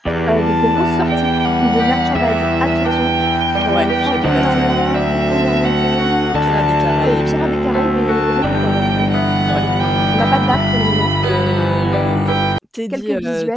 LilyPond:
<<
  \new Staff \with { instrumentName = "Violin" } { \time 3/4 \key e \minor \tempo 4 = 86 r8 a''4 g''8 fis''4 | e''4 g''4. g''8 | fis''4 e''4 fis''4 | a''4. r4 a''8 |
g''4 fis''4 g''4 | b''4. r4 g''8 | }
  \new Staff \with { instrumentName = "Felt piano" } { \time 3/4 \key e \minor d''4 e''8 d''4 r8 | e''4 b'4 d''8 b'8 | c''4 d''8 c''4 r8 | d''4 a'4 c''8 a'8 |
d''4 e''8 d''4 r8 | e''4 b'4 d''8 b'8 | }
  \new Staff \with { instrumentName = "Pedal steel guitar" } { \time 3/4 \key e \minor << { d''2. | e''2. | d''2.~ | d''2. |
d''2.~ | d''2. | } \\ { <e b g'>2.~ | <e b g'>2. | <fis c' a'>2.~ | <fis c' a'>2. |
<e b g'>2.~ | <e b g'>2. | } >> }
  \new Staff \with { instrumentName = "Clean electric guitar" } { \clef bass \time 3/4 \key e \minor e,4 d'8 e8 g8 g'8 | e,4 d'8 e8 g8 g'8 | d4 c'8 d8 a8 fis'8 | d4 c'8 d8 a8 fis'8 |
g,4 b8 e8 g8 e'8 | g,4 b8 e8 g8 e'8 | }
  \new Staff \with { instrumentName = "Picked electric bass" } { \clef bass \time 3/4 \key e \minor e,2. | e,2. | d,2. | d,2. |
g,,2. | g,,2. | }
>>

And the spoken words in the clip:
euh, des grosses sorties de merchandise attractions. Euh, Ouais, Phantom. Manor, Big Thunder Mountain, Pirates des Caraïbes. Pirates des Caraïbes et Hollywood Tower Hotel. Donc Ouais. on n'a pas de date pour le moment. Teddy euh, visuels.